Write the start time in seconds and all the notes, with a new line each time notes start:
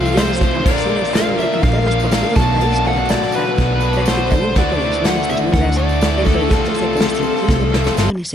Already playing: C2 C3 F3 A3 C4 F4 A4 F5
0.05 tambourine
0.17 C3 F3 A3 C4 F4 A4 C5, snare, closed hi-hat, tambourine
0.30 tambourine
0.41 A3 F4 A4, kick, snare, tambourine
0.54 tambourine
0.64 A#1 A#2 D3 F3 A#3 D4 A#4 D5, kick, crash, tambourine
0.69 F4
0.90 F3 A#3 D4 A#4, tambourine
1.04 tambourine
1.14 A#2 D3 F3 A#3 D4 A#4 F5, snare, closed hi-hat, tambourine
1.39 E5, tambourine
1.52 tambourine
1.63 A#1 F3 A#3 D4 A#4 F5, kick, closed hi-hat, tambourine
1.87 A#2 D3 F3 A#3 D4 F4 A#4 F5
2.00 tambourine
2.11 A#2 D3 F3 A#3 D4 F4 A#4, snare, closed hi-hat, tambourine
2.35 B1 B2 F#3 A3 B3 D4 A4 A5, kick, snare, tambourine
2.40 F#4
2.60 B2 F#3 A3 D4 A4, closed hi-hat, tambourine
2.85 A3 D4 A4 F#5, tambourine
2.98 tambourine
3.09 B2 F#3 A3 D4 A4 D5, snare, closed hi-hat, tambourine
3.22 snare, tambourine
3.32 B4, tambourine
3.45 tambourine
3.56 B1 B2 F#3 A3 D4, kick, closed hi-hat, tambourine
3.61 B3 F#4 A4
3.80 A3 D4 F#4 A4, tambourine
3.85 B2 F#3 B3
3.93 tambourine
4.06 B2 F#3 A3 D4 C5, snare, closed hi-hat, tambourine
4.10 A4
4.30 A3 D4 A4, kick, snare, tambourine
4.55 D2 D3 E3 A3 D4 F#4 D5, kick, closed hi-hat, tambourine
4.81 A3 D4 F#4, tambourine
4.94 tambourine
5.04 D3 E3 A3 D4 F#4 F#5, snare, closed hi-hat, tambourine
5.17 tambourine
5.30 E5, tambourine
5.42 tambourine
5.53 D2 E3 A3 D4 F#4 F#5, kick, closed hi-hat, tambourine
5.77 A3 D4 F#4 D5, tambourine
5.81 D3
5.89 tambourine
6.01 D3 E3 A3 D4 F#4, snare, closed hi-hat, tambourine
6.25 D4 F#4 A4, kick, tambourine
6.29 A3
6.50 C2 C3 F3 A3 C4 F4 A4, kick, closed hi-hat, tambourine
6.62 snare, tambourine
6.75 A3 F4 A4, tambourine
6.87 tambourine
6.97 closed hi-hat, tambourine
7.01 C3 F3 A3 F4 A4, snare
7.13 snare
7.23 tambourine
7.36 tambourine
7.49 C2 F3 A3 F4 A4, kick, snare
7.61 tambourine
7.73 C3 F3 A3 C4 F4 A4, snare
7.84 snare, tambourine
7.97 G1 C3 F3 A3 C4 F4 A4, snare, tambourine